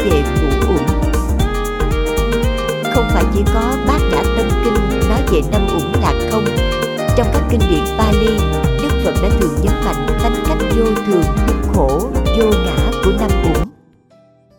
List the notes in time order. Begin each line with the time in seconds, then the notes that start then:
Already playing: G3 A#3 C4 G4 C5 G5
0.00 D4 D#4 G4
0.10 C2 G4, high agogo, shaker
0.24 A#3 D4 D#4 F4, shaker
0.36 kick, shaker
0.51 A#1, high agogo, shaker
0.61 C2, cross-stick, shaker
0.75 A#3 D4 D#4 A#4, shaker
0.88 A#1, kick, high agogo, low woodblock, shaker
1.01 A#3 D4 D#4 A#4, kick, shaker
1.13 A#1, cross-stick, open hi-hat, high agogo, shaker
1.28 C2, shaker
1.38 F1 D#3 G#3 A#3 D#4 G#4 G5, kick, shaker
1.54 high agogo, shaker
1.65 shaker
1.79 F1 A#3 D#4 G4 G#4, cross-stick, shaker
1.91 A#4, kick, high agogo, shaker
2.05 A#3 D#4 G4 A#4, shaker
2.17 G1, high agogo, shaker
2.31 A#3 D#4 G4 G#4, cross-stick, shaker
2.40 A#4 C5, kick, shaker
2.57 high agogo, shaker
2.68 cross-stick, shaker
2.82 A#3 D#4 G4 A#4 F5, shaker
2.95 G#1, kick, high agogo, shaker
3.08 A#3 D#4 G4 A#4, kick, shaker
3.19 A#1 C3 D3 C4 D4 F4 G#4, cross-stick, high agogo, shaker
3.35 C2, shaker
3.46 A#1 G#4, kick, shaker
3.61 high agogo, shaker
3.72 shaker
3.86 A#1 C4 D4 F4 G#4, shaker
3.98 A#4, kick, high agogo, shaker
4.12 C4 D4 F4 G#4, cross-stick, shaker
4.24 A#1, high agogo, shaker
4.37 C4 D4 F4 G4, shaker
4.49 G#4, kick, shaker
4.64 high agogo, shaker
4.75 G#1, cross-stick, shaker
4.89 C4 D4 F4 G#4 A#4, shaker
5.01 A#1, kick, high agogo, shaker
5.15 C4 D4 F4 G4, kick, shaker
5.27 G#1, cross-stick, high agogo, shaker
5.42 shaker
5.52 D#2 D#3 A#3 D4 F4 G4 G5, kick, shaker
5.68 high agogo, shaker
5.79 shaker
5.93 D#2 A#3 D4 F4 G4, cross-stick, shaker
6.05 A#4, kick, high agogo, shaker
6.18 A#3 D4 F4 G4, shaker
6.31 F2, high agogo, shaker
6.45 A#3 D4 F4 A#4, cross-stick, shaker
6.57 C5, kick, shaker
6.71 high agogo, shaker
6.82 cross-stick, shaker
6.96 A#3 D4 F4 G4 D#5, shaker
7.08 G2, kick, high agogo, shaker
7.22 A#3 D4 F4 G4, kick, shaker
7.33 C2 A#3 C4 D4 D#4 G4, cross-stick, high agogo, shaker
7.49 D#2, shaker
7.60 C2 G4, kick, shaker
7.75 high agogo, shaker
7.86 shaker
7.99 C2 A#3 D4 D#4 G4, shaker
8.12 A#4, kick, high agogo, shaker
8.25 A#3 D4 D#4 G4, cross-stick, shaker
8.38 C2 G4, high agogo, shaker
8.51 A#3 D4 D#4 A#4, shaker
8.64 C3 A#4, kick, shaker
8.78 high agogo, shaker
8.89 C2, cross-stick, shaker
9.03 A#3 D4 D#4 G4, shaker
9.15 A#1, kick, high agogo, shaker
9.29 C2 A#3 D4 D#4 A#4, kick, shaker
9.41 cross-stick, open hi-hat, high agogo, shaker
9.56 C2, shaker
9.65 F1 G#3 A#3 D#4 G#4 A#4 G5, kick, shaker
9.82 high agogo, shaker
9.93 shaker
10.06 F1 G#3 A#3 D#4 G4 G#4 A#4, cross-stick, shaker
10.19 G#4, kick, high agogo, shaker
10.32 G#3 A#3 D#4 G4, shaker
10.44 G1 D#4 G4 G#4 A#4, high agogo, shaker
10.58 G3 A#3 D#4 G4 C5, cross-stick, shaker
10.64 G#3
10.70 G#3 D#4 G4 A#4, kick, shaker
10.85 high agogo, shaker
10.96 cross-stick, shaker
11.10 G#3 A#3 D#4 G4 G#4 A#4, shaker
11.22 G#1, kick, high agogo, shaker
11.35 G#3 A#3 D#4 G4, kick, shaker
11.46 A#1 C3 C4 D4 F4 G#4 C5, cross-stick, high agogo, shaker
11.63 C2, shaker
11.74 A#1 D4 G#4 C5, kick, shaker
11.89 high agogo, shaker
12.00 shaker
12.13 A#1 C4 D4 F4 G#4 A#4 C5, shaker
12.25 D5, kick, high agogo, shaker
12.39 C4 D4 F4 G#4, cross-stick, shaker
12.51 A#1 D4 G#4 A#4 C5, high agogo, shaker
12.65 C4 D4 F4 G#4, shaker
12.77 D4 G#4 C5, kick, shaker
12.92 high agogo, shaker
13.03 G#1 A#4, cross-stick, shaker
13.16 C4 D4 F4 G4 G#4 C5, shaker
13.29 A#1 F4, kick, high agogo, shaker
13.42 C4 D4 F4 A#4, kick, shaker
13.55 G#1 D4 G#4 C5, cross-stick, high agogo, shaker